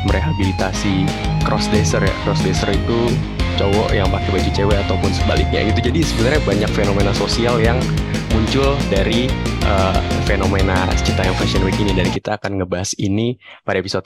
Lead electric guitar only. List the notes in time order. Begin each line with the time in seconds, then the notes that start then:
0.08 A#5
0.40 G#5
0.73 D#5
0.90 G5
1.24 G#5
1.91 C6
2.07 C6
2.23 A#5
2.39 G#5
2.55 F5
2.73 D#5
3.40 C5
3.55 F5
3.90 F5
4.56 A5
4.71 F5
5.02 G5
5.20 F5
6.20 C5
6.69 A#4
6.86 G4
7.01 F4
7.17 G#4
8.82 C5
9.31 A#4
9.46 G4
9.62 F4
9.80 F4
10.60 G#4
10.76 D#5
10.93 F5
11.25 G#5
11.40 C#6
11.58 A#5